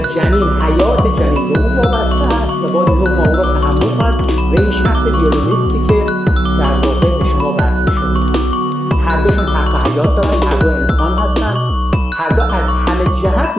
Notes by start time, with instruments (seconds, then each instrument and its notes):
Already playing: analog synth pad D3 F#3 B3 F#4
0.04 synth bell F#6, closed hi-hat
0.23 808-style bass B1, kick
0.33 synth bell E6
0.42 synth bell D6, closed hi-hat
0.60 synth bell C#6, closed hi-hat
0.79 synth bell D6, snare, closed hi-hat
0.98 808-style bass B1, synth bell C#6, kick, closed hi-hat
1.17 808-style bass B1, closed hi-hat
1.27 closed hi-hat
1.36 synth bell B5, open hi-hat
1.55 808-style bass B1, synth bell F#6, kick, closed hi-hat
1.83 808-style bass B1, synth bell E6, kick
1.93 synth bell D6, closed hi-hat
2.11 synth bell C#6, closed hi-hat
2.18 closed hi-hat
2.24 closed hi-hat
2.30 synth bell D6, snare, closed hi-hat
2.49 synth bell C#6, closed hi-hat
2.68 closed hi-hat
2.87 808-style bass B1, synth bell B5, kick, closed hi-hat
3.06 synth bell F#6, closed hi-hat
3.25 808-style bass B1, kick
3.34 synth bell E6
3.43 synth bell D6, closed hi-hat
3.62 synth bell C#6, closed hi-hat
3.67 closed hi-hat
3.72 closed hi-hat
3.77 closed hi-hat
3.81 808-style bass B2, synth bell D6, snare, closed hi-hat
4.00 808-style bass B1, synth bell C#6, kick, closed hi-hat
4.07 closed hi-hat
4.13 closed hi-hat
4.19 808-style bass B1, closed hi-hat
4.24 closed hi-hat
4.29 snare, closed hi-hat
4.33 closed hi-hat
4.38 synth bell B5, open hi-hat
4.57 808-style bass B1, analog synth pad D3 F#3, synth bell F#6, kick, closed hi-hat
4.85 808-style bass B1, synth bell E6, kick
4.95 synth bell D6, closed hi-hat
5.13 synth bell C#6, closed hi-hat
5.20 closed hi-hat
5.26 closed hi-hat
5.32 synth bell D6, snare, closed hi-hat
5.42 808-style bass B2
5.51 synth bell C#6, closed hi-hat
5.65 808-style bass B1
5.70 closed hi-hat
5.89 808-style bass B1, synth bell B5, kick, closed hi-hat
6.08 synth bell F#6, closed hi-hat
6.27 808-style bass B1, kick
6.36 synth bell E6
6.45 synth bell D6, closed hi-hat
6.64 synth bell C#6, closed hi-hat
6.83 synth bell D6, snare, closed hi-hat
7.02 808-style bass B1, synth bell C#6, kick, closed hi-hat
7.21 808-style bass B1, closed hi-hat
7.31 closed hi-hat
7.40 synth bell B5, open hi-hat
7.59 808-style bass B1, analog synth pad D3 B3 F#4, synth bell F#6, kick, closed hi-hat
7.87 808-style bass B1, synth bell E6, kick
7.97 synth bell D6, closed hi-hat
8.15 synth bell C#6, closed hi-hat
8.22 closed hi-hat
8.28 closed hi-hat
8.34 synth bell D6, snare, closed hi-hat
8.53 synth bell C#6, closed hi-hat
8.72 closed hi-hat
8.91 808-style bass B1, synth bell B5, kick, closed hi-hat
9.10 synth bell F#6, closed hi-hat
9.29 808-style bass B1, kick
9.38 synth bell E6
9.47 synth bell D6, closed hi-hat
9.66 synth bell C#6, closed hi-hat
9.71 closed hi-hat
9.76 closed hi-hat
9.80 closed hi-hat
9.85 808-style bass B2, synth bell D6, snare, closed hi-hat
10.04 808-style bass B1, synth bell C#6, kick, closed hi-hat
10.10 closed hi-hat
10.17 closed hi-hat
10.23 808-style bass B1, snare, closed hi-hat
10.28 closed hi-hat
10.32 snare, closed hi-hat
10.37 closed hi-hat
10.42 synth bell B5, snare, open hi-hat
10.51 snare
10.61 808-style bass B1, synth bell F#6, kick
10.89 808-style bass B1, synth bell E6, kick
10.99 synth bell D6
11.18 synth bell C#6
11.36 synth bell D6, snare
11.46 808-style bass B2
11.56 synth bell C#6
11.69 808-style bass B1
11.93 808-style bass B1, synth bell B5, kick
12.12 synth bell F#6
12.30 808-style bass B1, kick
12.40 synth bell E6
12.50 synth bell D6
12.68 synth bell C#6
12.87 synth bell D6, snare
13.06 808-style bass B1, synth bell C#6, kick
13.25 808-style bass B1
13.44 synth bell B5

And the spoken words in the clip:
جنین حیات جنین به او وابسته است و باید نه ماه او را تحمل کند و این شخص ویولونیستی که در واقع به شما وصل شده. هر دوشون حق حیات دارن هر دو انسان هستن هر دو از همه جهت